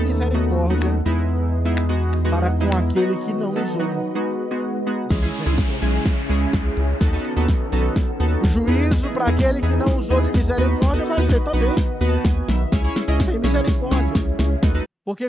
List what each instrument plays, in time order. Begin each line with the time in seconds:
Already playing: analog synth bass D#2, string machine D#3 B3 C#4 A4
0.00 synth keys A3 B3 D#4 A4
0.23 finger snap
0.34 synth keys A3 B3 D#4 F#4
0.70 synth keys A3 B3 D#4 F#4
0.82 finger snap
1.05 analog synth bass E2, string machine E3 G#4 D#5, synth keys G#3 B3 D#4 E4
1.65 synth keys G#3 B3 D#4 E4
1.77 finger snap
1.89 synth keys G#3 B3 D#4 F#4
2.13 finger snap
2.25 synth keys G#3 B3 D#4 F#4
2.60 synth keys G#3 B3 D#4 E4
2.72 finger snap
2.96 string machine D#3 F#4 B4, synth keys F#3 B3 D#4 F#4
3.56 synth keys F#3 B3 D#4 A4
3.79 synth keys F#3 B3 D#4 F#4
4.15 synth keys G#3 B3 D#4 F#4, string machine G#3
4.51 synth keys G#3 B3 D#4 F#4
4.86 synth keys G#3 B3 D#4 F#4
5.10 analog synth bass C#2, string machine C#3 C#4 E4 G#4, synth keys G#3 C#4 E4 G#4, kick, snare, closed hi-hat, crash, downlifter
5.22 synth keys G#3 C#4 E4 G#4
5.34 closed hi-hat
5.46 analog synth bass C#2, synth keys G#3 C#4 E4 G#4
5.58 kick, snare, closed hi-hat
5.82 analog synth bass B1, synth keys G#3 C#4 E4 G#4, closed hi-hat
6.06 kick, snare, closed hi-hat
6.29 analog synth bass C#2, synth keys G#3 C#4 E4 G#4, closed hi-hat
6.53 analog synth bass C#2, kick, snare, closed hi-hat
6.77 analog synth bass C#2, closed hi-hat
7.01 analog synth bass D#2, string machine D#3 B3 A4, synth keys B3 D#4 F#4 A4, kick, snare, closed hi-hat, shaker
7.13 synth keys B3 D#4 F#4 A4, shaker
7.25 closed hi-hat, shaker
7.36 analog synth bass D#2, synth keys B3 D#4 F#4 A4, shaker
7.48 kick, snare, closed hi-hat, shaker
7.60 shaker
7.72 analog synth bass B1, synth keys B3 D#4 F#4 A4, closed hi-hat, shaker
7.84 shaker
7.96 kick, snare, closed hi-hat, shaker
8.08 shaker
8.20 analog synth bass D#2, synth keys B3 D#4 F#4 A4, closed hi-hat, shaker
8.32 shaker
8.44 analog synth bass D#2, kick, snare, closed hi-hat, shaker
8.55 shaker
8.67 analog synth bass E2, string machine E3 G#4 D#5, synth keys B3 D#4 E4 G#4, closed hi-hat, shaker
8.80 shaker
8.91 kick, snare, closed hi-hat, shaker
9.03 synth keys B3 D#4 E4 G#4, shaker
9.15 closed hi-hat, shaker
9.27 analog synth bass E2, synth keys B3 D#4 E4 G#4, shaker
9.39 kick, snare, closed hi-hat, shaker
9.51 shaker
9.62 analog synth bass E2, synth keys B3 D#4 E4 G#4, closed hi-hat, shaker
9.75 shaker
9.87 kick, snare, closed hi-hat, shaker
9.99 shaker
10.10 analog synth bass D#2, synth keys B3 D#4 E4 G#4, closed hi-hat, shaker
10.23 shaker
10.34 analog synth bass E2, kick, snare, closed hi-hat, shaker
10.46 shaker
10.58 analog synth bass D#2, string machine D#3 F#4 B4, synth keys B3 D#4 F#4 B4, closed hi-hat, shaker
10.70 shaker
10.82 analog synth bass D#2, kick, snare, closed hi-hat, shaker
10.93 synth keys B3 D#4 F#4 A4, shaker
11.06 open hi-hat, shaker
11.17 analog synth bass D#2, synth keys B3 D#4 F#4 B4, shaker
11.29 kick, snare, closed hi-hat, shaker
11.41 shaker
11.53 analog synth bass B1, synth keys B3 D#4 F#4 B4, open hi-hat, shaker
11.65 shaker
11.77 kick, snare, closed hi-hat, shaker
11.89 shaker
12.01 analog synth bass D#2, synth keys B3 D#4 F#4 B4 B5, open hi-hat, shaker
12.09 synth keys A5
12.13 shaker
12.25 analog synth bass D#2, synth keys G#5, kick, snare, closed hi-hat, shaker
12.36 shaker
12.48 analog synth bass B1, synth keys E5, snare, open hi-hat, shaker
12.61 shaker
12.72 analog synth bass C#2, string machine C#3 C#4 E4 G#4, synth keys C#4 E4 G#4 C#5, kick, snare, closed hi-hat, riser, shaker
12.84 synth keys C#4 E4 G#4 C#5, shaker
12.96 snare, open hi-hat, shaker
13.08 analog synth bass C#2, synth keys C#4 E4 G#4 D#5, shaker
13.20 kick, snare, closed hi-hat, shaker
13.32 shaker
13.44 analog synth bass B1, synth keys C#4 E4 G#4 C#5, snare, open hi-hat, shaker
13.55 shaker
13.67 kick, snare, closed hi-hat, shaker
13.79 shaker
13.91 analog synth bass C#2, synth keys C#4 E4 G#4 C#5, snare, open hi-hat, shaker
14.03 shaker
14.15 analog synth bass C#2, kick, snare, closed hi-hat, shaker
14.27 shaker
14.39 analog synth bass C#2, snare, open hi-hat, shaker
14.51 shaker
14.62 analog synth bass D#2, string machine D#3 B3 A4, synth keys D#4 F#4 A4 B4, kick, snare, closed hi-hat, shaker
14.74 synth keys D#4 F#4 A4 B4, shaker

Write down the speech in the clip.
misericórdia para com aquele que não usou de misericórdia. O juízo para aquele que não usou de misericórdia vai ser também sem misericórdia. Porque